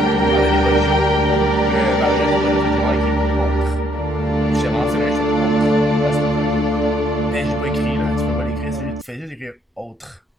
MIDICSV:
0, 0, Header, 1, 6, 480
1, 0, Start_track
1, 0, Key_signature, -1, "minor"
1, 0, Tempo, 1088929
1, 577, Tempo, 1232033
1, 1057, Tempo, 1418440
1, 1537, Time_signature, 4, 2, 24, 8
1, 1537, Tempo, 1293103
1, 3413, End_track
2, 0, Start_track
2, 0, Title_t, "Violin section"
2, 0, Program_c, 0, 48
2, 0, Note_on_c, 0, 79, 61
2, 84, Note_off_c, 0, 79, 0
2, 89, Note_on_c, 0, 79, 53
2, 564, Note_off_c, 0, 79, 0
2, 570, Note_on_c, 0, 74, 54
2, 1297, Note_off_c, 0, 74, 0
2, 1537, Note_on_c, 0, 74, 38
2, 3156, Note_off_c, 0, 74, 0
2, 3413, End_track
3, 0, Start_track
3, 0, Title_t, "Cello section"
3, 0, Program_c, 1, 48
3, 0, Note_on_c, 1, 70, 57
3, 1056, Note_off_c, 1, 70, 0
3, 1060, Note_on_c, 1, 70, 37
3, 1296, Note_off_c, 1, 70, 0
3, 1536, Note_on_c, 1, 38, 34
3, 3155, Note_off_c, 1, 38, 0
3, 3413, End_track
4, 0, Start_track
4, 0, Title_t, "Violin section"
4, 0, Program_c, 2, 48
4, 0, Note_on_c, 2, 67, 47
4, 0, Note_on_c, 2, 70, 46
4, 86, Note_off_c, 2, 67, 0
4, 86, Note_off_c, 2, 70, 0
4, 91, Note_on_c, 2, 67, 45
4, 92, Note_on_c, 2, 70, 45
4, 565, Note_off_c, 2, 67, 0
4, 566, Note_off_c, 2, 70, 0
4, 571, Note_on_c, 2, 70, 40
4, 575, Note_on_c, 2, 67, 41
4, 1406, Note_off_c, 2, 70, 0
4, 1407, Note_off_c, 2, 67, 0
4, 1537, Note_on_c, 2, 65, 30
4, 1537, Note_on_c, 2, 69, 32
4, 3156, Note_off_c, 2, 65, 0
4, 3156, Note_off_c, 2, 69, 0
4, 3413, End_track
5, 0, Start_track
5, 0, Title_t, "Viola section"
5, 0, Program_c, 3, 48
5, 0, Note_on_c, 3, 55, 42
5, 0, Note_on_c, 3, 62, 45
5, 85, Note_off_c, 3, 55, 0
5, 87, Note_off_c, 3, 62, 0
5, 90, Note_on_c, 3, 55, 35
5, 93, Note_on_c, 3, 62, 40
5, 565, Note_off_c, 3, 55, 0
5, 566, Note_off_c, 3, 62, 0
5, 575, Note_on_c, 3, 62, 40
5, 576, Note_on_c, 3, 55, 33
5, 1408, Note_off_c, 3, 55, 0
5, 1408, Note_off_c, 3, 62, 0
5, 1537, Note_on_c, 3, 57, 32
5, 1537, Note_on_c, 3, 62, 32
5, 3156, Note_off_c, 3, 57, 0
5, 3156, Note_off_c, 3, 62, 0
5, 3413, End_track
6, 0, Start_track
6, 0, Title_t, "Double bass section"
6, 0, Program_c, 4, 48
6, 0, Note_on_c, 4, 38, 49
6, 1406, Note_off_c, 4, 38, 0
6, 1538, Note_on_c, 4, 38, 31
6, 3156, Note_off_c, 4, 38, 0
6, 3413, End_track
0, 0, End_of_file